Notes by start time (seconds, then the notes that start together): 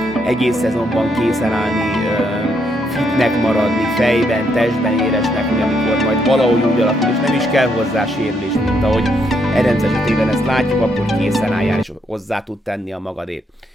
Already playing: D2 D3 F#3 E4, riser
0.14 A3 B3 D5
0.28 E5
0.40 E2 B2 G3 B3
0.54 B4
0.79 B5
0.91 C#4 D4 G5
1.17 B3 B5
1.30 B4
1.42 A3 E4
1.56 E5
1.81 G5
1.94 A3 B5
2.18 B3 B4
2.32 E5
2.44 B3 C#4
2.57 B4
2.83 B5
2.95 C#4 D4 G5
3.21 B3 B5
3.34 B4
3.46 A3 E4
3.59 E5
3.84 G5
3.97 A3 B5
4.22 B3 B4
4.35 E5
4.48 D2 D3 F#3 B3
4.61 D5
4.86 A5
4.98 C#4 F#5
5.24 B3 A5
5.37 D5
5.49 A3 D4
5.62 E5
5.87 F#5
6.00 A3 A5
6.25 A3 B3 D5
6.38 E5
6.51 B3
6.64 D5
6.89 A5
7.02 C#4 F#5
7.27 B3 A5
7.40 D5
8.55 G1 G3 B3 D4 A4 B4, impact
8.67 B4
8.93 A5
9.06 C#4 G5
9.31 B3 D4 A5
9.44 B4
9.57 A3
9.69 D5
9.82 D4
9.95 G5
10.07 A3 A5
10.32 A3 B3 B4
10.46 D5
10.58 B3 G4
10.71 B4
10.84 A3
10.96 A1 A5
11.09 C#4 G5
11.34 B3 A5
11.48 B4
11.60 G1 A3
11.73 D5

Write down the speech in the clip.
egész szezonban készen állni, fitnek maradni, fejben, testben élesnek, hogy amikor majd valahogy úgy alakul, és nem is kell hozzá sérülés, mint ahogy Adams esetében ezt látjuk, akkor készen álljál, és hozzá tud tenni a magadét.